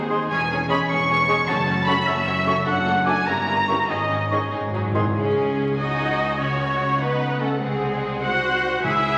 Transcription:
Already playing: D#2 D#3 G#3 C4 D#4 G#4 C5 G#5
0.01 C4
0.10 G#3 G#4 C6
0.20 C4
0.30 E1 E2 E3 G#3 C#4 G#4 C#5 G#5
0.40 C#4
0.50 G#3 C#4 G#4 C#5
0.60 C#4
0.69 G#3 C#4 G#4 C#5 B5 C#6
0.79 G#5
0.88 E1 E2 G#3 C#4 G#4 C#5 C#6
0.98 G#5
1.08 G#3 C#4 G#4 C#5
1.18 C#4
1.28 G#3 C#4 G#4 C#5 C#6
1.38 C#4
1.47 F#1 F#2 A3 C#4 F#4 C#5 A5
1.57 A3
1.67 A3 C#4 F#4 C#5
1.77 F#4
1.86 F#3 A3 C#4 F#4 A4 C#5 B5 C#6
1.97 C#5
2.05 F#1 F#2 A3 C#4 F#4 C#5 E5 F#5
2.17 C#5
2.26 A3 C#4 F#4 C#5
2.36 C#4
2.45 F#3 A3 C#4 F#4 A4 C#5 C#6
2.56 C#3
2.65 F#1 F#2 A3 D4 F#4 A4 F#5
2.76 A3
2.85 A3 D4 F#4 A4
2.96 F#4
3.06 F#3 A3 D4 F#4 A4 G#5 D6
3.17 D5
3.26 G1 G2 G3 C#4 E4 A#4 A#5
3.37 A#3
3.48 G3 C#4 E4 A#4
3.58 E4
3.68 E3 G3 C#4 E4 G4 A#4 C#6
3.89 G#1 G#2 D#3 C#4 D#4 G#4 D#5
4.00 G#3
4.11 D#3 C#4 D#4 G#4
4.22 D#4
4.31 D#3 C#4 D#4 G#4 C#6
4.42 C#5
4.52 G#1 G#2 G#3 D#4 G#4
4.61 G#2 G#3
4.68 G#2
4.73 G#2 F#3 C4 D#4 G#4
4.84 G#2 D#4
4.91 G#2 D#3 E3 C4 D#4 G#4 C6
4.99 G#2
5.05 G#2 C5
5.14 C#2 C#3 G#3 C#4 G#4 G#5
5.37 G#3
5.58 C#4
5.78 D#4 E4 F#4 D#5
6.01 G#4
6.39 C#3 C#4 F#4 C#5 F#5
6.60 A3
6.80 C#4
7.00 B3 D#4 F#4 B4
7.21 A4
7.40 A3 C#4 F#4 A4
7.60 C2 C3 G#3 C4 G#4
7.81 F#3
8.03 G#3
8.22 D#4 F#4 C5 F#5
8.44 F#4
8.64 D#4
8.83 C#2 C#3 E4 G#4 E5 G#5
9.05 G#3

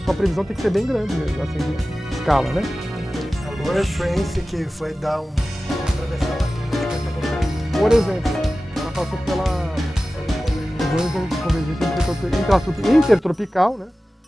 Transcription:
Already playing: A#1 F#4
0.06 A#3 D#4 F#4 A#4, kick, snare, closed hi-hat
0.25 F#1 G3 A#3 E4, kick, closed hi-hat
0.57 A#3 E4 F#4 G4 D5, snare, closed hi-hat
0.76 B1 E5, closed hi-hat
0.99 C5
1.07 C#2 A#3 E4 F#4 C#5, snare, closed hi-hat
1.11 G4
1.25 D#2 D#3 F#3 B3 D#4, kick, closed hi-hat
1.59 B3 D#4 F#4 B4, snare, closed hi-hat
1.73 C#5
1.78 A#1 D#4 F#4 B4, kick, closed hi-hat
2.12 B3 D#4 F#4 B4, kick, snare, closed hi-hat
2.29 G#1 G#2 F#3 A#3 C4 D#4 F#4 C5, kick, closed hi-hat
2.62 F#1 C4 D#4 F#4 G#4, snare, closed hi-hat
2.81 A#1, closed hi-hat
3.13 C2 C4 D#4 F#4 A#4, snare, closed hi-hat
3.32 C#2 C#3 F3 G#3 C#4 F4, kick, closed hi-hat
3.64 G#3 C#4 F4 G#4, snare, closed hi-hat
3.84 D#2, kick, closed hi-hat
4.15 F3 G#3 C#4 F4 G#4, kick, snare, closed hi-hat
4.35 kick, crash
5.36 F#1 F#3 A#3 C#4 F4 F#4, kick, crash, tambourine
5.69 C#4 F4 F#4 A#4 C#5, snare, ride, tambourine
5.78 C#4 F4 F#4 A#4 C#5
5.88 C#2, kick, clap, ride, tambourine
6.20 C#4 F4 F#4 A#4 D#5, kick, snare, clap, ride, tambourine
6.30 C#4 F4 F#4 A#4 C#5
6.39 A#1 A#2 G#3 A#3 D4 G#4, kick, ride, tambourine
6.72 D4 F4 G#4 A#4 D5, snare, ride, tambourine
6.81 D4 F4 G#4 A#4 F5
6.91 D2, clap, ride, tambourine
7.22 D4 F4 G#4 A#4 D5, snare, ride, tambourine
7.31 D4 F4 G#4 A#4 F5
7.42 D#2 D#3 F#3 C#4 F#5, kick, ride, tambourine
7.73 D#4 F#4 A#4 C#5 D#5, snare, ride, tambourine
7.83 D#4 F#4 A#4 C#5 F#5
7.92 A#1, kick, clap, ride, tambourine
8.24 D#4 F#4 A#4 C#5 F#5, kick, snare, clap, ride, tambourine
8.33 D#4 F#4 A#4 C#5 D#5
8.43 F#1 E3, kick, ride, tambourine
8.76 G#1 F#5 D#6, snare, ride, tambourine
8.94 C#2 E5 C#6, clap, ride, tambourine
9.11 C#5 A#5
9.27 G#5, snare, ride, tambourine
9.37 A#4 F#5
9.46 D#2 D#3 F#3 B3, kick, ride, tambourine
9.77 snare, ride, tambourine
9.97 F#1, kick, clap, ride, tambourine
10.14 F4 C#5
10.29 F#4 D#5, kick, snare, clap, ride, tambourine
10.39 A#4 F#5
10.47 G#1 G#2 F3 G#3 A#3 C4, kick, ride, tambourine
10.79 F#4 G#4 A#4 C5 F5, snare, ride, tambourine
10.89 F#4 G#4 A#4 C5 F#5
10.99 C2 C5 G#5, clap, ride, tambourine
11.15 A#5
11.31 D#5 C6, snare, ride, tambourine
11.41 F#5 D#6
11.49 C#2 C#3 F4 G#4, kick, ride, tambourine
11.80 C#4 F4 G#4 C#5 F5, snare, ride, tambourine
11.90 C#4 F4 G#4 C#5 F5
12.00 A#1, kick, clap, ride, tambourine
12.32 C#4 F4 G#4 C#5 D#5, kick, snare, clap, ride, tambourine
12.41 C#4 F4 G#4 C#5 F5
12.51 G#1, kick, ride, tambourine
12.83 C#4 F4 G#4 C#5 F5, snare, ride, tambourine
12.92 C#4 F4 G#4 C#5 G#5
13.02 B1 G#5 F6, clap, ride, tambourine

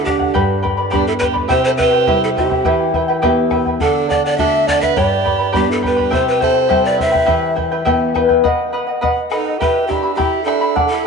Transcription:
Already playing: D3 A3 D4 E4 F#4
0.05 G4 A4 D5 F#5, bombo low
0.09 D4
0.19 D5 F#5, bombo low
0.34 G2 G4 B4 D5 G5 B5, bombo low
0.62 B4 D5 G5 B5, bombo low
0.77 B4 D5 B5
0.91 G3 B3 D4 G4 B4 D5 G5 B5, bombo low
1.07 E4 A4
1.19 B4 D5 G5 B5, bombo low
1.24 G4
1.33 B4 D5 B5, bombo low
1.48 C3 E4 G4 C5 E5 G5, bombo low
1.64 A4 C5
1.78 E4 G4 B4 C5 E5 G5, bombo low
1.93 E4 C5 G5
2.07 G3 C4 E4 G4 C5 E5 G5, bombo low
2.24 E4 A4
2.36 E4 G4 C5 E5 G5, bombo low
2.51 E4 C5 G5, bombo low
2.65 E3 E4 G4 B4 E5 G5, bombo low
2.94 E4 B4 E5 G5, bombo low
3.08 E4 B4 G5
3.22 B3 E4 G4 B4 E5 G5, bombo low
3.50 E4 B4 E5 G5, bombo rim, bombo low
3.66 E4 B4 G5, bombo low
3.80 D3 D4 A4 D5 F#5, bombo low
4.09 A4 D5 F#5, bombo low
4.24 A4 D5 F#5
4.38 A3 D4 F#4 A4 D5 E5 F#5, bombo low
4.67 A4 D5 F#5, bombo low
4.81 B4 D5 E5 F#5, bombo low
4.96 G2 G4 B4 D5 G5 B5, bombo low
5.24 B4 D5 G5 B5, bombo low
5.39 B4 D5 B5
5.52 G3 B3 D4 G4 B4 D5 G5 B5, bombo low
5.70 E4 A4
5.82 G4 B4 D5 G5 B5, bombo low
5.97 B4 D5 B5, bombo low
6.10 C3 E4 G4 C5 E5 G5, bombo low
6.28 G4 B4
6.40 E4 A4 C5 E5 G5, bombo low
6.54 E4 C5 G5
6.69 G3 C4 E4 G4 C5 E5 G5, bombo low
6.85 B4 D5
6.98 E4 B4 C5 E5 G5, bombo low
7.12 E4 C5 G5, bombo low
7.26 E3 E4 G4 B4 E5 G5, bombo low
7.56 E4 B4 E5 G5, bombo low
7.72 E4 B4 G5
7.85 B3 E4 G4 B4 E5 G5, bombo low
8.14 E4 B4 E5 G5, bombo rim, bombo low
8.29 E4 B4 G5, bombo low
8.44 B4 D#5 F#5, bombo low
8.73 B4 D#5 F#5
8.87 D#5 F#5
9.01 B4 D#5 F#5, bombo low
9.31 D#4 A4 B4 D#5 F#5, bombo rim
9.46 D#5 F#5
9.58 E4 G4 B4 E5 G5 B5, bombo low
9.87 D4 E4 G4 E5 G5 B5, bombo low
10.03 E4 E5 B5
10.15 E4 G4 E5 G5 B5
10.19 bombo low
10.44 D4 E4 A4 E5 G5 B5
10.48 bombo rim
10.61 E4 E5 B5
10.75 A4 D5 F#5, bombo low
10.88 E4 A4

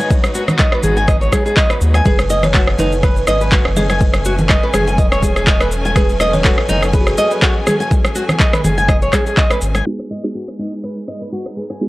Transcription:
Already playing: G#3 D#4 F#4 B4 D#5
0.00 G#5
0.10 kick, high conga, cabasa
0.23 cross-stick, muted conga, cabasa
0.35 F#4, cabasa
0.48 cross-stick, muted conga, low conga, cabasa
0.58 D#5, kick, clap, high conga, cabasa
0.72 B4, cross-stick
0.83 G#1 G#4, mid tom, muted conga, high conga, low conga, cabasa
0.97 G#5, cabasa
1.08 D#5, kick, cross-stick, muted conga, cabasa
1.21 C#5, cabasa
1.32 G#4, kick, cross-stick, muted conga, high conga, cabasa
1.46 G#4, cabasa
1.57 D#5, kick, clap, muted conga, cabasa
1.70 B4, cross-stick, cabasa
1.81 D#2, cabasa
1.94 G#5, cross-stick, muted conga, cabasa
2.05 F#1 F#3 A3 C#4 G#4 B4 G#5, kick, high conga, cabasa
2.19 cross-stick, muted conga, cabasa
2.30 D#5, cabasa
2.43 C#5, cross-stick, muted conga, low conga, cabasa
2.54 F#4, kick, clap, high conga, cabasa
2.67 cross-stick
2.78 F#1 D#4 B4, mid tom, muted conga, low conga, cabasa
2.92 cabasa
3.03 B4, kick, cross-stick, muted conga, cabasa
3.16 cabasa
3.27 G#1 B4 D#5, cross-stick, muted conga, cabasa
3.41 B4, cabasa
3.52 F#4, kick, clap, muted conga, cabasa
3.65 F#1, cross-stick
3.76 G#4 D#5, mid tom, high conga, cabasa
3.90 G#5, cross-stick, muted conga, cabasa
4.00 kick, high conga, cabasa
4.14 cross-stick, muted conga, cabasa
4.25 F#4, cabasa
4.38 muted conga, low conga, cabasa
4.49 D#5, kick, cross-stick, clap, high conga, cabasa
4.63 B4
4.74 F#1 G#4, cross-stick, mid tom, muted conga, high conga, low conga, cabasa
4.87 G#5, cabasa
4.98 E1 D#5, kick, muted conga, cabasa
5.12 C#5, cross-stick, cabasa
5.22 G#4, kick, muted conga, high conga, cabasa
5.36 G#4, cross-stick, cabasa
5.47 D#5, kick, clap, muted conga, cabasa
5.61 B4, cross-stick, cabasa
5.72 cabasa
5.85 G#5, muted conga, cabasa
5.96 G#4 B4, kick, cross-stick, high conga, cabasa
6.09 muted conga, cabasa
6.20 D#5, cross-stick, cabasa
6.33 C#5, muted conga, low conga, cabasa
6.44 F#4 A4, kick, clap, high conga, cabasa
6.58 cross-stick
6.69 F#1 D#4, mid tom, muted conga, low conga, cabasa
6.82 cross-stick, cabasa
6.93 G#4 B4, kick, muted conga, cabasa
7.01 F#4
7.07 G#4, cross-stick, cabasa
7.18 D#5, muted conga, cabasa
7.31 B4, cabasa
7.42 F#4, kick, cross-stick, clap, muted conga, cabasa
7.67 G#4, cross-stick, mid tom, high conga, cabasa
7.80 G#5, muted conga, cabasa
7.91 kick, high conga, cabasa
8.05 cross-stick, muted conga, cabasa
8.15 F#4, cabasa
8.29 cross-stick, muted conga, low conga, cabasa
8.40 D#5, kick, clap, high conga, cabasa
8.53 B4, cross-stick, mid tom, cabasa
8.64 F#1 G#4, mid tom, muted conga, high conga, low conga, cabasa
8.78 G#5, cabasa
8.88 D#5, kick, cross-stick, muted conga, cabasa
9.02 C#5, cabasa
9.13 G#4, kick, cross-stick, clap, muted conga, high conga, cabasa
9.26 G#4, cabasa
9.37 D#5, kick, clap, muted conga, cabasa
9.51 B4, cross-stick, cabasa
9.61 G#1, cabasa
9.75 G#5, cross-stick, muted conga, cabasa
9.86 G#3 B3 D#4 F#4 G#4 B4
9.99 cross-stick
10.11 D#5
10.24 G#3 B3 D#4 F#4 G#4, cross-stick
10.35 F#4
10.48 cross-stick
10.59 D#4, open hi-hat
10.84 B4, cross-stick
11.08 D#5, cross-stick, open hi-hat
11.21 B4
11.32 F#4
11.46 cross-stick
11.57 G#4, open hi-hat
11.70 G#5, cross-stick
11.81 G#3 B3 D#4 F#4 G#4

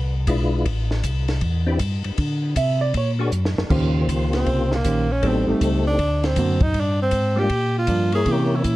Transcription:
Already playing: C2 B4
0.27 B1 G#3 D4 E4 F4 B4, kick, hi-hat pedal, ride
0.66 A1, kick, ride
0.91 snare
1.04 C2, kick, hi-hat pedal, ride
1.28 snare, ride
1.41 E2, kick, ride
1.67 C4 D4 E4 G4 B4
1.79 G2, kick, hi-hat pedal, ride
2.04 G2, ride
2.18 D3, kick, ride
2.56 C3 E5, kick, hi-hat pedal, ride
2.81 D5
2.94 A#2 C#5, kick, ride
3.19 A#3 D4 F#4 G#4 C#5
3.32 F#2, hi-hat pedal
3.45 snare
3.58 F#2, snare
3.70 D#2 C#3 D#3 A#3 C#4 F4 G4 C5, kick, crash
4.08 C#2, kick, hi-hat pedal, ride
4.33 C4, snare, ride
4.46 C2, kick, ride
4.72 A#3, snare
4.84 A#1 D#3 C#4 G4 C5, kick, hi-hat pedal, ride
5.12 C#4
5.22 A1 F#3 A3 B3 C4 D4 D#4 G4 A4, kick, ride
5.26 C4
5.47 A1 G3 A3 C4 D#4
5.61 C#2, kick, hi-hat pedal, ride
5.87 D4
5.99 D2, kick, ride
6.24 C4, snare, ride
6.36 F#2 D3 A#3 C4 F#4, kick, hi-hat pedal, ride
6.60 D#4, kick, ride
6.74 G2, kick, ride
6.80 D4
7.02 C4
7.11 G#2, kick, hi-hat pedal, ride
7.36 G3 A#3 D4 F4 G4
7.50 A#2, kick, ride
7.78 F4
7.87 G2 F3 A#3 D4, kick, hi-hat pedal, ride
8.12 A#3 E4 G#4 A#4 C#5, ride
8.26 C3 E3 A#3 C#4, kick, ride
8.32 G4
8.55 E4
8.64 A#2, kick, hi-hat pedal, ride

